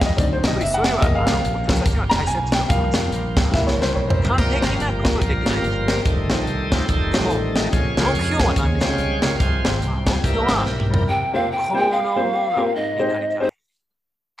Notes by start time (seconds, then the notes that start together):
Already playing: F2 C#3 F3 G#3 A#3 C4 G#4
0.01 kick, snare, closed hi-hat
0.06 D#5
0.16 D2 D#3 F#3 C4 D4 F#4 D5, kick, closed hi-hat
0.33 C5
0.43 B1 D#5, snare, closed hi-hat
0.61 F#1 E5, closed hi-hat
0.74 F#5
0.84 E5, snare, closed hi-hat
1.00 G1 C#3 F3 A#3 C#4 G4 D#5, kick, closed hi-hat
1.15 F5
1.27 C2, snare, closed hi-hat
1.44 A#1, closed hi-hat
1.67 C#3 F3 A#3, kick, snare, closed hi-hat
1.86 G1, kick, closed hi-hat
2.10 F1 A#5, snare, closed hi-hat
2.27 B1 G#5, closed hi-hat
2.52 G5, snare, closed hi-hat
2.68 C2 F3 G3 A#3 C4 G4 F5, kick, closed hi-hat
2.94 F2, snare, closed hi-hat
3.11 A#1, closed hi-hat
3.37 kick, snare, closed hi-hat
3.52 C2 E3 G3 A#3 C4 G4 E5, kick, snare
3.67 C#5, snare
3.78 C#2 C5, snare
3.95 B1 C#5
4.09 C5, floor tom
4.25 floor tom
4.36 C2 C3 F3 G3 A#3 A#4 G5, kick, crash
4.60 G#1 A#3 F4 G4 C5 F5, snare, closed hi-hat
4.80 G1 G5, closed hi-hat
5.03 A#3 F4 G4 A#4 G5, kick, snare, closed hi-hat
5.15 E5
5.21 A#1 A#4 F5, kick, closed hi-hat
5.45 G#1 A#3 F4 G4 A#4, snare, closed hi-hat
5.54 A#3 F4 G4 A#4
5.63 G1, closed hi-hat
5.87 A#3 F4 G4 C5, snare, closed hi-hat
6.05 F1 D#3 G3 A3 A4 C5 D#5, kick, closed hi-hat
6.30 A#1 A3 D#4 F4 C5, snare, closed hi-hat
6.47 C2, closed hi-hat
6.72 A3 D#4 F4 C5, kick, snare, closed hi-hat
6.88 F1 D#3 G3 A3 D#4 A4 C5, kick, closed hi-hat
7.14 A1 A3 D#4 F4 C5, snare, closed hi-hat
7.23 A3 D#4 F4 A4
7.31 A1, closed hi-hat
7.56 A3 D#4 F4 D#5, snare, closed hi-hat
7.71 A#1 A#2 C3 C#3 G#3 C#5 F5 G#5, kick, closed hi-hat
7.97 C#2 G#3 C#4 F4 A#4 G5, snare, closed hi-hat
8.14 F2 G#5, closed hi-hat
8.38 G#3 C#4 F4 A#4 C#5 F5 G#5, kick, snare, closed hi-hat
8.56 D#2, kick, closed hi-hat
8.80 C#2 G#3 C#4 F4 C5 C#5 G5, snare, closed hi-hat
8.88 G#3 C#4 F4 C#5
8.98 C2, closed hi-hat
9.22 C#2 G#3 C#4 F4 A#4 F5, snare, closed hi-hat
9.39 C2 C3 F3 G#3 C4 C5 F5 G#5, kick, closed hi-hat
9.64 G#1 G#3 C4 F4 C5 F5, snare, closed hi-hat
9.82 C2 G5, closed hi-hat
10.06 G#3 C4 F4 G#4 G#5, kick, snare, closed hi-hat
10.24 C2 C3 E3 G3 A#3 G4 A#4 E5, kick, closed hi-hat
10.48 G#1 G3 C4 E4 A#4, snare, closed hi-hat
10.57 G3 C4 E4 C5
10.65 B1, snare
10.80 mid tom
10.90 G3 C4 E4 A#4, floor tom
11.09 C3 G5
11.33 A#3 C4 F4 G4 C5 F5
11.52 G5
11.74 A#3 C4 F4 G4 C5 G5
11.92 F5
12.16 A#3 C4 F4 G4 C5
12.57 A#3 C4 F4 G4 A#4
12.75 G#2 D#5
12.99 G#3 C4 D#4 G4 C5
13.40 G#3 C4 D#4 G4 C5